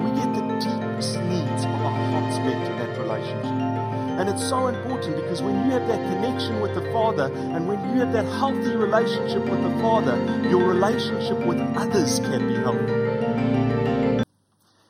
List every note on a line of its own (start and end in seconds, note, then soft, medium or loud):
0.00 0.18 C3 medium
0.00 0.18 D3 medium
0.00 0.63 F3 medium
0.00 3.90 A3 medium
0.00 1.45 C4 medium
0.00 0.22 C4 medium
0.00 0.22 C5 medium
0.16 3.98 A2 medium
0.16 2.10 D#3 loud
0.16 3.88 F4 medium
0.16 0.38 A4 medium
0.16 3.88 D#5 medium
0.16 0.38 A5 medium
0.33 0.55 C4 medium
0.33 0.55 D#5 medium
0.49 0.71 A4 medium
0.64 1.13 F3 medium
0.64 0.87 C5 medium
0.64 0.87 D5 medium
0.81 1.77 C3 medium
0.81 1.03 F4 medium
0.81 1.03 A4 medium
0.98 2.93 D3 medium
0.98 1.20 C5 medium
1.14 1.95 F3 medium
1.14 1.36 A4 medium
1.14 1.36 D5 medium
1.30 1.52 C5 medium
1.30 1.52 D#5 medium
1.46 3.41 C4 medium
1.46 1.69 C4 medium
1.46 1.68 A5 medium
1.63 1.85 F4 medium
1.63 1.85 F5 medium
1.78 2.76 C3 medium
1.78 2.01 A4 medium
1.78 2.01 A5 medium
1.96 2.60 F3 medium
1.96 2.17 C4 medium
1.96 2.17 D5 medium
2.12 4.09 D#3 loud
2.12 2.34 A4 medium
2.12 2.34 A5 medium
2.28 2.50 C4 medium
2.28 2.50 D#5 medium
2.44 2.66 A4 medium
2.61 3.09 F3 medium
2.61 2.83 C5 medium
2.61 2.83 D5 medium
2.77 3.74 C3 medium
2.77 2.99 F4 medium
2.77 2.99 A4 medium
2.94 4.10 D3 medium
2.94 3.16 C5 medium
3.10 3.90 F3 medium
3.10 3.32 A4 medium
3.10 3.32 D5 medium
3.27 3.48 C5 medium
3.27 3.48 D#5 medium
3.42 4.09 C4 medium
3.42 3.64 C4 medium
3.42 3.65 A5 medium
3.59 3.81 F4 medium
3.59 3.81 F5 medium
3.75 4.09 C3 medium
3.75 3.97 A4 medium
3.75 3.97 A5 medium
3.91 4.07 F3 medium
3.91 4.13 C4 medium
3.91 4.13 D5 medium
4.08 7.89 G2 medium
4.08 6.03 F3 medium
4.08 7.79 F4 medium
4.08 7.79 A#4 medium
4.08 4.30 A#4 medium
4.08 4.30 G5 medium
4.25 4.46 C4 medium
4.25 4.46 D5 medium
4.41 4.62 G4 medium
4.41 4.62 A#4 medium
4.57 5.05 G3 medium
4.57 4.78 C5 medium
4.57 4.79 C5 medium
4.73 5.22 C3 medium
4.73 4.95 G4 medium
4.90 6.84 D3 medium
4.90 5.11 A#4 medium
4.90 5.11 C5 medium
5.06 5.87 G3 medium
5.06 5.27 A#4 medium
5.06 5.28 C5 medium
5.22 5.71 C3 medium
5.22 5.43 C5 medium
5.22 5.44 D5 medium
5.38 5.60 C4 medium
5.38 7.34 C4 medium
5.38 5.60 G5 medium
5.55 5.76 G4 medium
5.55 5.76 F5 medium
5.71 6.68 C3 medium
5.71 5.93 A#4 medium
5.71 5.93 G5 medium
5.88 6.51 G3 medium
5.88 6.09 C4 medium
5.88 6.09 C5 medium
6.04 7.99 F3 medium
6.04 6.25 A#4 medium
6.04 6.25 G5 medium
6.20 6.41 C4 medium
6.20 6.41 D5 medium
6.36 6.58 G4 medium
6.36 6.58 A#4 medium
6.52 7.00 G3 medium
6.52 6.74 C5 medium
6.68 7.16 C3 medium
6.68 6.90 G4 medium
6.85 8.01 D3 medium
6.85 7.06 A#4 medium
6.85 7.07 C5 medium
7.01 7.83 G3 medium
7.01 7.23 A#4 medium
7.01 7.23 C5 medium
7.17 7.66 C3 medium
7.17 7.39 C5 medium
7.17 7.39 D5 medium
7.34 7.56 C4 medium
7.34 8.01 C4 medium
7.34 7.55 G5 medium
7.50 7.72 G4 medium
7.50 7.72 F5 medium
7.67 8.01 C3 medium
7.67 7.88 A#4 medium
7.67 7.88 G5 medium
7.83 8.15 G3 medium
7.83 7.98 C4 medium
7.83 8.05 C5 medium
8.00 11.81 G2 medium
8.00 9.93 F3 medium
8.00 8.21 C4 medium
8.00 11.71 F4 medium
8.00 8.21 F5 medium
8.00 11.71 A#5 medium
8.16 8.48 G3 medium
8.16 8.37 A4 medium
8.16 8.37 C5 medium
8.32 10.26 A3 medium
8.32 8.54 C4 medium
8.32 8.53 G4 medium
8.48 8.96 G3 medium
8.48 8.70 A4 medium
8.48 8.70 A#4 medium
8.64 9.12 C3 medium
8.64 8.86 G4 medium
8.64 8.86 A#4 medium
8.81 9.45 D3 medium
8.81 9.02 G4 medium
8.81 9.02 A4 medium
8.97 9.77 G3 medium
8.97 9.19 A#4 medium
9.13 9.61 C3 medium
9.13 9.35 A4 medium
9.13 9.35 C5 medium
9.29 11.24 A#3 medium
9.29 9.52 A#4 medium
9.29 9.51 F5 medium
9.47 10.76 D3 medium
9.47 9.68 C4 medium
9.47 9.68 D5 medium
9.62 10.59 C3 medium
9.62 9.84 G4 medium
9.62 9.84 F5 medium
9.78 10.09 G3 medium
9.78 10.00 A4 medium
9.78 10.00 A#4 medium
9.95 11.89 F3 medium
9.95 10.16 C4 medium
9.95 10.17 F5 medium
10.11 10.43 G3 medium
10.11 10.33 A4 medium
10.11 10.33 C5 medium
10.27 12.23 A3 medium
10.27 10.49 C4 medium
10.27 10.49 G4 medium
10.44 10.91 G3 medium
10.44 10.66 A4 medium
10.44 10.65 A#4 medium
10.60 11.07 C3 medium
10.60 10.82 G4 medium
10.60 10.82 A#4 medium
10.76 11.40 D3 medium
10.76 10.98 G4 medium
10.76 10.98 A4 medium
10.92 11.73 G3 medium
10.92 11.14 A#4 medium
10.92 11.14 A#4 loud
11.09 11.56 C3 medium
11.09 11.31 A4 medium
11.09 11.31 C5 medium
11.25 13.19 A#3 medium
11.25 11.47 A#4 medium
11.25 11.47 F5 medium
11.41 11.92 D3 medium
11.41 11.63 C4 medium
11.41 11.63 D5 medium
11.58 11.92 C3 medium
11.58 11.80 G4 medium
11.58 11.80 F5 medium
11.74 11.92 G3 medium
11.74 11.96 A4 medium
11.74 11.96 A#4 medium
11.91 14.23 A#1 medium
11.91 13.84 F3 loud
11.91 12.12 C4 medium
11.91 14.23 D4 medium
11.91 14.23 A4 medium
11.91 12.12 F5 medium
12.07 12.38 G3 medium
12.07 12.29 A4 medium
12.07 12.28 C5 medium
12.24 14.17 A3 medium
12.24 12.45 C4 medium
12.24 12.45 G4 medium
12.40 12.87 G3 medium
12.40 12.61 A4 medium
12.40 12.61 A#4 medium
12.55 13.04 C3 medium
12.55 12.77 G4 medium
12.55 12.77 A#4 medium
12.72 13.36 D3 medium
12.72 12.94 G4 medium
12.72 12.94 A4 medium
12.88 13.68 G3 loud
12.88 13.10 A#4 medium
12.88 13.10 A#4 loud
13.05 13.53 C3 medium
13.05 13.26 A4 medium
13.05 13.26 C5 medium
13.20 14.23 A#3 medium
13.20 13.43 A#4 medium
13.20 13.43 F5 medium
13.38 14.23 D3 medium
13.38 13.59 C4 loud
13.38 13.59 D5 medium
13.54 14.23 C3 medium
13.54 13.75 G4 medium
13.54 13.75 F5 medium
13.69 14.01 G3 medium
13.69 13.91 A4 medium
13.69 13.92 A#4 medium
13.86 14.23 F3 loud
13.86 14.08 C4 loud
13.86 14.08 F5 medium
14.02 14.23 G3 medium
14.02 14.23 A4 medium
14.02 14.23 C5 medium
14.18 14.23 A3 medium
14.18 14.23 C4 medium
14.18 14.23 G4 medium